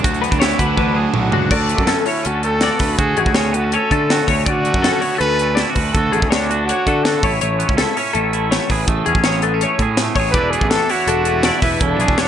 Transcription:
0.03 D2 D3 F#3 A3 D4 F#4, kick, closed hi-hat
0.14 closed hi-hat
0.21 A3 B3 D4 F#4 B4, closed hi-hat
0.31 D2 D4, kick, closed hi-hat
0.40 F#3 A3 D4 E4 F#4 C#5, snare, closed hi-hat
0.51 closed hi-hat
0.58 D2 D3 A3 D4 F#4 B4, kick, closed hi-hat
0.76 D2 D3 F#3 A3 D4 F#4 B4, kick, high tom
0.94 A3 D4 F#4 G#4
1.13 B1 A2 F#3 A3 D4 F#4, mid tom
1.31 C#2 D4 F#4, floor tom
1.51 D2 F#4 A4 D5, kick, crash
1.69 A3, closed hi-hat
1.78 F#2, kick
1.87 C#4 A4, snare, closed hi-hat
2.06 C#4 E4 C#5, open hi-hat
2.23 D2 C#4 F#4 A4, closed hi-hat
2.43 A3 A4, closed hi-hat
2.61 F#4 D5, snare, closed hi-hat
2.79 D2 A3 B4, kick, snare, open hi-hat
2.98 D2 F#4 G#4 A4, kick, closed hi-hat
3.17 A1 A3 F#4 G#4, closed hi-hat
3.26 D2, kick
3.34 C#4 G#4 C#5, snare, closed hi-hat
3.52 B3 F#4 A4, closed hi-hat
3.64 C#4
3.72 C#4 A4 C#5, closed hi-hat
3.90 D3 A3 A4, kick, closed hi-hat
4.10 F#4, snare, closed hi-hat
4.28 D2 A3 C#5, kick, open hi-hat
4.46 D2 C#4 F#4 D5, kick, closed hi-hat
4.65 A3, closed hi-hat
4.74 F#2, kick
4.82 A4, snare, closed hi-hat
4.87 C#4
5.01 C#5, open hi-hat
5.05 B3
5.15 C#4 A4
5.19 D2 B4, closed hi-hat
5.24 C#4
5.39 A3, closed hi-hat
5.55 D5, snare, closed hi-hat
5.60 E4
5.70 F#4
5.75 D2 B4, kick, open hi-hat
5.79 A3
5.92 D2 A4, kick, closed hi-hat
5.97 F#4
6.12 A1 A3 G#4, closed hi-hat
6.22 D2, kick
6.30 D4 C#5, snare, closed hi-hat
6.51 F#4 A4, closed hi-hat
6.65 D4 F#4, closed hi-hat
6.69 C#5
6.86 D3 A3 A4, kick, closed hi-hat
7.04 F#4 A4, snare, closed hi-hat
7.23 A1 A2 E4 C#5, kick, open hi-hat
7.41 A1 A3 C#5, closed hi-hat
7.59 B3, closed hi-hat
7.68 C#2 C#4, kick
7.77 E4 A4, snare, closed hi-hat
7.96 C#4 C#5, open hi-hat
8.13 A1 A3 A4, closed hi-hat
8.33 E4, closed hi-hat
8.51 A3 C#5, snare, closed hi-hat
8.70 A1 A2 G#4 B4, kick, open hi-hat
8.87 A1 A3 A4, kick, closed hi-hat
9.06 E2 C#4 G#4, closed hi-hat
9.15 A1, kick
9.24 G#4 C#5, snare, closed hi-hat
9.42 B3 A4, closed hi-hat
9.54 C#4
9.61 A3 C#5, closed hi-hat
9.79 A2 G#4, kick, closed hi-hat
9.97 snare, closed hi-hat
10.02 A3
10.16 A1 A2 C#5, kick, open hi-hat
10.20 G#4
10.31 E1 E2 B4 D5, kick, closed hi-hat
10.35 E3 A3 D4 E4
10.51 A3 G#4, closed hi-hat
10.61 A1, kick
10.70 D4 A4, snare, closed hi-hat
10.89 E4 F#4 C#5, open hi-hat
11.07 E1 D4 A4, closed hi-hat
11.25 A3, closed hi-hat
11.43 E4 D5, snare, closed hi-hat
11.62 E1 A3 E4 B4, kick, snare, open hi-hat
11.80 E1 E2 D4 E4 A4, kick, closed hi-hat
11.98 B1 A3 G#4, closed hi-hat
12.08 E1, kick
12.18 D4 C#5, snare, closed hi-hat

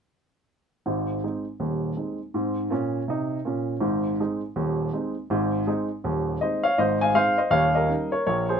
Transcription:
0.86 G#1 G#2
1.24 G#3 C4 D#4
1.60 D#1 D#2
1.97 G#3 C4 D#4
2.34 G#2 C4
2.70 A#2 C#4
3.08 C3 D#4
3.45 A#2 C#4
3.80 G#1 G#2
4.20 G#3 C4 D#4
4.56 D#1 D#2
4.93 G#3 C4 D#4
5.30 G#1 G#2
5.67 G#3 C4 D#4
6.04 D#1 D#2
6.41 G#3 C4 D#4 C5 D#5
6.63 C#5 F5
6.78 G#1 G#2 C5 D#5
7.01 F5 G#5
7.14 G#3 C4 D#4 C5 F5
7.38 C5 D#5
7.51 D#1 D#2 C#5 F5
7.75 A#4 D#5
7.89 G3 C#4 D#4
8.12 A#4 C#5
8.26 A#1 A#2 A#4 C#5
8.49 G#4 C5

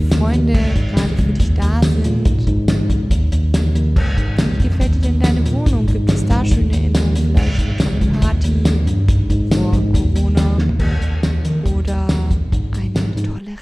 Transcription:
0.11 D#2, snare, closed hi-hat, tambourine
0.32 D#2, closed hi-hat
0.54 C#2, kick, crash
0.75 G#2, kick, closed hi-hat
0.97 C#2, snare, closed hi-hat, tambourine
1.19 C#2, kick, closed hi-hat
1.40 D#2, kick, closed hi-hat
1.62 D#2, closed hi-hat
1.82 D#2, snare, closed hi-hat, tambourine
2.04 A#2, closed hi-hat
2.25 G#2, kick, closed hi-hat
2.47 G#2, kick, closed hi-hat
2.68 G#2, snare, closed hi-hat, tambourine
2.90 C#2, kick, closed hi-hat
3.11 D#2, kick, closed hi-hat
3.32 D#2, closed hi-hat
3.54 D#2, snare, closed hi-hat, tambourine
3.75 D#2, closed hi-hat
3.96 C#2, kick, crash
4.17 G#2, kick, closed hi-hat
4.39 C#2, snare, closed hi-hat, tambourine
4.60 F2, kick, closed hi-hat
4.71 snare
4.81 D#2, kick, closed hi-hat
5.03 D#2, closed hi-hat
5.24 D#2, snare, closed hi-hat, tambourine
5.46 A#2, closed hi-hat
5.66 G#2, kick, closed hi-hat
5.88 G#2, kick, closed hi-hat
6.09 G#2, snare, closed hi-hat, tambourine
6.31 G#2, kick, closed hi-hat
6.51 D#2, kick, closed hi-hat
6.73 D#2, closed hi-hat
6.95 D#2, snare, closed hi-hat, tambourine
7.15 D#2, closed hi-hat
7.37 C#2, kick, crash
7.58 G#2, kick, closed hi-hat
7.80 C#2, snare, closed hi-hat, tambourine
8.01 C#2, kick, closed hi-hat
8.12 snare
8.22 D#2, kick, closed hi-hat
8.44 D#2, closed hi-hat
8.65 D#2, snare, closed hi-hat, tambourine
8.86 G2, closed hi-hat
9.08 G#2, kick, closed hi-hat
9.30 G#2, kick, closed hi-hat
9.51 G#2, snare, closed hi-hat, tambourine
9.73 G#2, kick, closed hi-hat
9.94 D#2, kick, closed hi-hat
10.15 D#2, closed hi-hat
10.37 D#2, snare, closed hi-hat, tambourine
10.58 D#2, snare
10.69 floor tom
10.79 D#2, kick, crash
11.01 D#2, closed hi-hat
11.23 D#2, snare, closed hi-hat, tambourine
11.45 D#3, closed hi-hat
11.66 D#2, kick, closed hi-hat
11.87 D#2, closed hi-hat
12.08 D#2, snare, closed hi-hat, tambourine
12.31 kick, closed hi-hat
12.52 G#2, kick, closed hi-hat
12.73 G#2, closed hi-hat
12.95 G#2, snare, closed hi-hat, tambourine
13.16 G#2, closed hi-hat

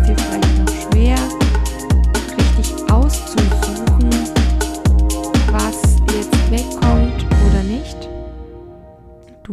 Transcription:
Already playing: D#4 F4 G4 D#5 F5 G5 A#5
0.07 closed hi-hat
0.18 snare, open hi-hat, cabasa
0.32 closed hi-hat, cabasa
0.42 kick, snare, closed hi-hat, cabasa
0.56 closed hi-hat
0.67 C4 G#4 C5 A#5, cross-stick, open hi-hat, cabasa
0.81 closed hi-hat, cabasa
0.92 kick, closed hi-hat, cabasa
1.06 closed hi-hat
1.12 G#4
1.17 open hi-hat, cabasa
1.30 closed hi-hat, cabasa
1.41 kick, snare, closed hi-hat, cabasa
1.55 cross-stick, closed hi-hat
1.66 open hi-hat, cabasa
1.79 closed hi-hat, cabasa
1.90 D#4 F4 D#5, kick, closed hi-hat, cabasa
2.04 closed hi-hat
2.15 cross-stick, snare, open hi-hat, cabasa
2.28 A#4, closed hi-hat, cabasa
2.35 F5
2.39 kick, snare, open hi-hat, cabasa
2.53 closed hi-hat
2.64 open hi-hat, cabasa
2.78 closed hi-hat, cabasa
2.89 G5, kick, closed hi-hat, cabasa
3.02 closed hi-hat
3.13 open hi-hat, cabasa
3.27 closed hi-hat, cabasa
3.33 G4
3.38 kick, snare, closed hi-hat, cabasa
3.51 cross-stick, closed hi-hat
3.62 cross-stick, open hi-hat, cabasa
3.76 closed hi-hat, cabasa
3.87 kick, closed hi-hat, cabasa
4.01 closed hi-hat
4.12 snare, open hi-hat, cabasa
4.25 closed hi-hat, cabasa
4.36 kick, snare, closed hi-hat, cabasa
4.50 closed hi-hat
4.61 C4 G#4 C5 A#5, cross-stick, open hi-hat, cabasa
4.74 closed hi-hat, cabasa
4.85 kick, closed hi-hat, cabasa
4.99 A#5, closed hi-hat
5.09 G#4, open hi-hat, cabasa
5.17 D#5
5.24 closed hi-hat, cabasa
5.34 kick, snare, closed hi-hat, cabasa
5.48 cross-stick, closed hi-hat
5.59 open hi-hat, cabasa
5.73 closed hi-hat, cabasa
5.84 F4 D#5, kick, closed hi-hat, cabasa
5.98 closed hi-hat
6.08 cross-stick, snare, open hi-hat, cabasa
6.22 closed hi-hat, cabasa
6.33 kick, snare, open hi-hat, cabasa
6.47 closed hi-hat
6.58 open hi-hat, cabasa
6.71 closed hi-hat, cabasa
6.82 D#2 D#4 F4 G4 A#4 D#5 F5 D#6, kick, snare, impact
6.90 A#4
6.98 D#5
7.05 G5
7.31 D#2 D#4 F4 G4 A#4 D#5, kick, crash

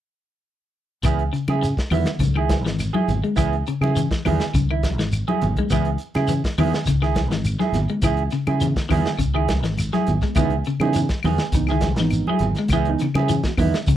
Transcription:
1.03 C#2 E3 B3 E4 G#4, kick, closed hi-hat, claves, shekere
1.19 closed hi-hat
1.33 C#3, closed hi-hat, shekere
1.48 C#3 E4 G#4, closed hi-hat, high conga, claves
1.62 muted clean electric guitar stroke, closed hi-hat, shekere
1.77 kick, snare, closed hi-hat
1.90 E2 D#3 B3 E4, muted clean electric guitar stroke, open hi-hat, high conga, low conga, claves, shekere
2.05 snare, closed hi-hat
2.19 C#2 C#3, kick, closed hi-hat, high conga, shekere
2.35 D#3 E4 G#4, claves
2.49 kick, snare, closed hi-hat, high conga, shekere
2.64 G#1 E3, snare, closed hi-hat
2.79 snare, closed hi-hat, claves, shekere
2.93 F#3 E4 G#4, high conga
3.08 G#1, closed hi-hat, low conga, shekere
3.24 G#3, closed hi-hat
3.36 C#2 E3 B3 E4 G#4, kick, closed hi-hat, claves, shekere
3.53 closed hi-hat
3.67 C#3, closed hi-hat, shekere
3.81 C#3 E4 G#4, closed hi-hat, high conga, claves
3.96 E3, closed hi-hat, shekere
4.11 kick, snare, closed hi-hat
4.25 E2 D#3 B3 E4 G#4, kick, open hi-hat, high conga, low conga, claves, shekere
4.40 snare, closed hi-hat
4.54 C#2 C#3, kick, closed hi-hat, high conga, shekere
4.71 D#3 E4, claves
4.83 kick, snare, closed hi-hat, high conga, shekere
4.98 G#1 E3, snare, closed hi-hat
5.12 closed hi-hat, claves, shekere
5.28 F#3 E4 G#4, closed hi-hat, high conga
5.41 G#1, closed hi-hat, low conga, shekere
5.56 G#3, kick, closed hi-hat, high conga
5.70 C#2 E3 B3 E4 G#4, kick, closed hi-hat, claves, shekere
5.85 closed hi-hat
5.98 closed hi-hat, shekere
6.14 C#3 E4 G#4, snare, closed hi-hat, high conga, claves
6.28 E3, closed hi-hat, shekere
6.44 kick, snare, closed hi-hat
6.58 E2 D#3 B3 E4 G#4, open hi-hat, high conga, low conga, claves, shekere
6.74 snare, closed hi-hat
6.86 C#2 C#3, kick, snare, closed hi-hat, shekere
7.02 D#3 E4 G#4, snare, claves
7.15 kick, snare, closed hi-hat, high conga, shekere
7.30 G#1 E3, snare, closed hi-hat
7.45 closed hi-hat, claves, shekere
7.59 F#3 E4 G#4, snare, high conga
7.72 G#1, snare, closed hi-hat, low conga, shekere
7.89 G#3, closed hi-hat
8.02 C#2 E3 E4 G#4, muted clean electric guitar stroke, kick, closed hi-hat, claves, shekere
8.17 closed hi-hat
8.30 C#3, snare, closed hi-hat, shekere
8.47 C#3 E4 G#4, closed hi-hat, high conga, claves
8.60 E3, closed hi-hat, low conga, shekere
8.76 kick, snare, closed hi-hat
8.89 E2 D#3 B3 E4 G#4, kick, open hi-hat, high conga, low conga, claves, shekere
9.05 snare, closed hi-hat
9.18 C#2 C#3, kick, closed hi-hat, shekere
9.34 D#3 E4 G#4, claves
9.48 kick, snare, closed hi-hat, high conga, shekere
9.63 G#1 E3, snare, closed hi-hat
9.77 snare, closed hi-hat, claves, shekere
9.93 F#3 E4 G#4, snare, closed hi-hat, high conga
10.06 G#1, closed hi-hat, low conga, shekere
10.21 G#3, kick, snare, closed hi-hat
10.35 C#2 E3 B3 D#4 E4 G#4, kick, closed hi-hat, low conga, claves, shekere
10.50 closed hi-hat
10.64 C#3, closed hi-hat, shekere
10.80 C#3 E3 B3 D#4 E4 G#4, closed hi-hat, high conga, claves
10.93 E3, closed hi-hat, shekere
11.09 kick, snare, closed hi-hat
11.23 E2 D#3 B3 G#4, muted clean electric guitar stroke, open hi-hat, high conga, low conga, claves, shekere
11.38 snare, closed hi-hat
11.52 C#2 C#3 E3 B3 D#4, kick, closed hi-hat, shekere
11.67 E4 G#4, snare, claves
11.71 D#3
11.81 kick, snare, closed hi-hat, high conga, shekere
11.96 G#1 E3 B3 D#4, snare, closed hi-hat
12.10 closed hi-hat, claves, shekere
12.27 F#3 E4 G#4, high conga
12.39 G#1, closed hi-hat, low conga, shekere
12.55 G#3, snare, closed hi-hat
12.68 C#2, kick, closed hi-hat, claves, shekere
12.72 E3 B3 E4 G#4
12.85 E3 B3, closed hi-hat
12.89 D#4
12.99 C#3, snare, closed hi-hat, shekere
13.14 C#3 E4 G#4, closed hi-hat, high conga, claves
13.28 E3, closed hi-hat, shekere
13.43 B3, kick, snare, closed hi-hat
13.47 F#4
13.57 E2 D#3 E3 B3 E4, kick, open hi-hat, high conga, low conga, claves, shekere
13.62 D#4
13.74 snare, closed hi-hat
13.87 C#2 C#3, kick, closed hi-hat, high conga, shekere

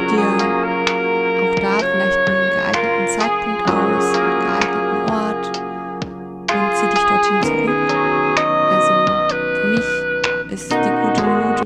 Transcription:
Already playing: F#1 F#3 C#4 F4 F#4 G#4 A#4
0.17 G#4
0.39 A#3, closed hi-hat
0.64 A#4
0.86 F1, finger snap, closed hi-hat
1.57 F#1, kick
1.79 C#5, closed hi-hat
2.27 F#1, kick
2.73 F#1 F4 A#4, finger snap, closed hi-hat
3.20 G#4, closed hi-hat
3.44 A#1
3.65 F#1 F#3 C#4 F4 G#4, kick, closed hi-hat
3.70 A#4
4.14 A#3, closed hi-hat
4.62 finger snap, closed hi-hat
5.08 F#1, kick
5.54 closed hi-hat
6.02 F#1, kick
6.48 F4 G#4, finger snap, closed hi-hat
6.96 G#4, closed hi-hat
7.40 B1 D#3 B3 C#4 D#4 A#4, kick, closed hi-hat
7.45 B4
7.67 G#4
7.89 F#3, closed hi-hat
8.37 D#5, finger snap, closed hi-hat
8.60 B2
9.07 B1, kick
9.29 B4, closed hi-hat
9.77 B1, kick
10.24 A#1 B4, finger snap, closed hi-hat
10.70 B2 B3 C#4 D#4 F#4 A#4, closed hi-hat
11.15 G#1 G#2 G#3 B3 F#4, kick, closed hi-hat
11.20 A4
11.27 A#4

